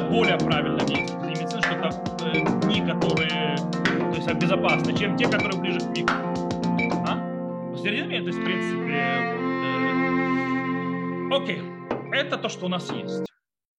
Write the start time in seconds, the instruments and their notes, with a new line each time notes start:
Already playing: fretless electric bass D#2, ambient pad D#3 A#3 C4 F4 A#4, harp F3 C4 D#4
0.12 fretless electric bass F2
0.24 harp D#3, cabasa, claves
0.40 fretless electric bass D#2, closed hi-hat, cabasa
0.52 harp C4, kick, closed hi-hat, cabasa
0.79 fretless electric bass C#2, closed hi-hat, frame drum, cabasa
0.88 closed hi-hat
0.94 harp F3, kick, closed hi-hat, frame drum, cabasa, claves
1.08 closed hi-hat, cabasa
1.23 harp F4
1.35 closed hi-hat, cabasa
1.51 closed hi-hat, cabasa
1.63 harp C4, finger snap, closed hi-hat, cabasa
1.78 harp F#3
1.91 kick, cabasa
2.06 kick, closed hi-hat, cabasa
2.18 harp F3, closed hi-hat, cabasa
2.34 fretless electric bass D#2, claves
2.46 fretless electric bass A#1, harp F#3, frame drum, cabasa
2.61 fretless electric bass D#2, harp C4, closed hi-hat, cabasa
2.74 fretless electric bass F2, harp F3, kick, closed hi-hat, cabasa
3.01 fretless electric bass D#2, closed hi-hat, frame drum, cabasa
3.10 closed hi-hat
3.17 harp D#4, kick, closed hi-hat, cabasa, claves
3.30 harp F3, closed hi-hat, cabasa
3.51 ambient pad F4
3.57 closed hi-hat, cabasa
3.71 ambient pad C4, harp C4, closed hi-hat, cabasa
3.85 fretless electric bass C2, finger snap, closed hi-hat, cabasa
4.00 harp F3, frame drum
4.13 kick, cabasa
4.28 fretless electric bass D#2, kick, closed hi-hat, cabasa
4.41 harp C4, closed hi-hat, cabasa
4.56 fretless electric bass F2
4.69 harp D#3, cabasa, claves
4.84 fretless electric bass A#1, closed hi-hat, cabasa
4.96 ambient pad C#3, harp C4, kick, closed hi-hat, cabasa
5.24 fretless electric bass F1, closed hi-hat, frame drum, cabasa
5.32 closed hi-hat
5.38 harp F3, kick, closed hi-hat, frame drum, cabasa, claves
5.52 closed hi-hat, cabasa
5.67 harp F4
5.80 closed hi-hat, cabasa
5.96 closed hi-hat, cabasa
6.08 harp C4, finger snap, closed hi-hat, cabasa
6.23 harp F3
6.35 kick, closed hi-hat, cabasa
6.51 kick, closed hi-hat, cabasa
6.62 fretless electric bass A#1, harp F3, closed hi-hat, cabasa
6.78 fretless electric bass A#2, kick, claves
6.90 fretless electric bass F1, harp F3, closed hi-hat, frame drum, cabasa
7.06 harp C4, closed hi-hat, cabasa
7.19 ambient pad C3
7.47 closed hi-hat
7.54 closed hi-hat
7.62 ambient pad F3, claves
7.75 closed hi-hat
8.07 ambient pad A4
8.18 closed hi-hat
8.30 cello A3, closed hi-hat
8.74 closed hi-hat
8.85 cello A#3, closed hi-hat
9.14 claves
9.41 cello C4
9.76 closed hi-hat
9.84 claves
9.96 closed hi-hat
10.52 closed hi-hat
10.95 closed hi-hat
11.07 closed hi-hat
11.23 claves
11.35 closed hi-hat
11.50 closed hi-hat
11.63 ambient pad C#3, closed hi-hat
11.90 closed hi-hat, frame drum
11.98 closed hi-hat
12.06 closed hi-hat, claves
12.13 ambient pad F#3
12.18 closed hi-hat
12.36 ambient pad A#4
12.56 ambient pad A#3
12.61 ambient pad D#4, closed hi-hat
12.74 closed hi-hat
12.89 frame drum
13.17 closed hi-hat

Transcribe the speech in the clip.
более правильное мнение с точки зрения медицины, что это э, дни, которые то есть, безопасны, чем те, которые ближе к микро. А? Посередине, то есть, в принципе, вот. Окей, это то, что у нас есть.